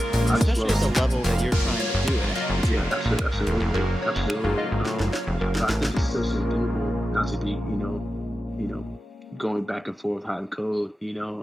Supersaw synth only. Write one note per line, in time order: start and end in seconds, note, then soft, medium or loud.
0.00 1.48 C#3 medium
0.00 1.48 G#3 medium
0.00 1.48 A#3 medium
0.00 1.48 F4 medium
1.52 5.92 C#3 medium
1.52 5.92 F#3 medium
1.52 5.92 A#3 medium
1.52 5.92 F5 medium
5.97 8.95 C#3 medium
5.97 8.95 G#3 medium
5.97 8.95 A#3 medium
5.97 8.95 F4 medium